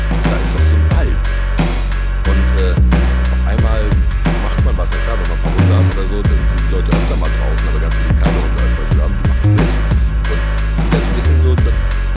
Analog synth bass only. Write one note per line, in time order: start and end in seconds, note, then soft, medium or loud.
0.00 0.55 G#1 medium
0.58 0.88 D#2 medium
0.91 2.22 F#1 loud
2.25 2.74 B1 medium
2.77 3.56 B1 medium
3.58 5.58 F#1 loud
5.58 5.88 F#2 loud
5.91 6.21 E1 loud
6.25 8.55 G#1 loud
8.58 8.75 A#1 medium
8.77 9.40 D#1 medium
9.44 9.56 G#2 medium
9.58 11.22 G#1 medium
11.25 11.55 D#2 medium
11.58 12.16 F#1 loud